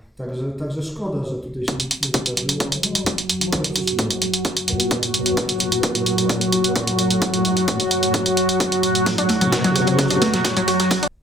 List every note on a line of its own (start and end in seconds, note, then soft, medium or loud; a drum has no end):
1.68 11.08 F#3 medium
1.68 11.08 F#4 medium
1.68 kick loud
1.68 closed hi-hat medium
1.80 closed hi-hat medium
1.91 closed hi-hat medium
2.03 closed hi-hat medium
2.14 kick loud
2.14 closed hi-hat medium
2.26 closed hi-hat medium
2.37 closed hi-hat medium
2.49 closed hi-hat medium
2.60 kick loud
2.60 closed hi-hat medium
2.72 closed hi-hat medium
2.83 closed hi-hat medium
2.95 closed hi-hat medium
3.06 kick loud
3.06 closed hi-hat medium
3.18 closed hi-hat medium
3.29 closed hi-hat medium
3.41 closed hi-hat medium
3.53 kick loud
3.53 closed hi-hat medium
3.64 closed hi-hat medium
3.76 closed hi-hat medium
3.87 closed hi-hat medium
3.99 kick loud
3.99 closed hi-hat medium
4.11 closed hi-hat medium
4.22 closed hi-hat medium
4.34 closed hi-hat medium
4.45 kick loud
4.45 closed hi-hat loud
4.57 closed hi-hat medium
4.68 closed hi-hat medium
4.80 closed hi-hat medium
4.91 kick loud
4.91 closed hi-hat medium
5.03 closed hi-hat medium
5.14 closed hi-hat medium
5.26 closed hi-hat medium
5.37 kick loud
5.37 closed hi-hat medium
5.49 closed hi-hat medium
5.60 closed hi-hat medium
5.72 closed hi-hat medium
5.83 kick loud
5.83 closed hi-hat medium
5.95 closed hi-hat medium
6.06 closed hi-hat medium
6.18 closed hi-hat medium
6.29 kick loud
6.29 closed hi-hat medium
6.41 closed hi-hat medium
6.52 closed hi-hat medium
6.64 closed hi-hat medium
6.76 kick loud
6.76 closed hi-hat medium
6.87 closed hi-hat medium
6.99 closed hi-hat medium
7.10 closed hi-hat medium
7.22 kick loud
7.22 closed hi-hat medium
7.34 closed hi-hat soft
7.45 closed hi-hat medium
7.57 closed hi-hat soft
7.68 kick loud
7.68 closed hi-hat medium
7.80 closed hi-hat medium
7.91 closed hi-hat medium
8.03 closed hi-hat medium
8.14 kick loud
8.14 closed hi-hat medium
8.26 closed hi-hat soft
8.37 closed hi-hat medium
8.49 closed hi-hat soft
8.60 kick loud
8.60 closed hi-hat medium
8.72 closed hi-hat medium
8.83 closed hi-hat medium
8.95 closed hi-hat soft
9.06 9.12 F#3 medium
9.06 kick loud
9.06 closed hi-hat medium
9.18 9.27 D4 medium
9.18 closed hi-hat soft
9.29 9.39 A3 medium
9.29 closed hi-hat medium
9.41 9.50 F#3 medium
9.41 closed hi-hat soft
9.52 9.56 F#4 medium
9.52 kick loud
9.52 snare loud
9.52 closed hi-hat medium
9.64 9.68 F#3 loud
9.64 snare soft
9.64 closed hi-hat soft
9.76 9.82 F#4 medium
9.76 closed hi-hat medium
9.87 9.93 F#3 medium
9.87 closed hi-hat soft
9.99 10.05 F#3 medium
9.99 kick loud
9.99 closed hi-hat medium
10.10 10.19 D4 medium
10.10 closed hi-hat soft
10.22 10.31 A3 medium
10.22 snare soft
10.22 closed hi-hat medium
10.34 10.42 F#3 medium
10.34 snare soft
10.34 closed hi-hat soft
10.44 10.48 F#4 medium
10.44 kick loud
10.44 snare loud
10.44 closed hi-hat medium
10.57 10.60 F#3 loud
10.57 closed hi-hat medium
10.68 10.74 F#4 medium
10.68 closed hi-hat medium
10.80 10.86 F#3 medium
10.80 snare soft
10.80 closed hi-hat soft
10.91 10.97 F#3 medium
10.91 kick loud
10.91 closed hi-hat medium
11.03 11.08 D4 medium
11.03 closed hi-hat soft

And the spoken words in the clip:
Także, także szkoda, że tutaj się nic nie wydarzyło. No, może w przyszłym roku. Podejrzewam, że ten rok już jest zarezerwowany tylko dla iPhone'a 7, e, jeżeli chodzi I o Apple Watch premiery. 2.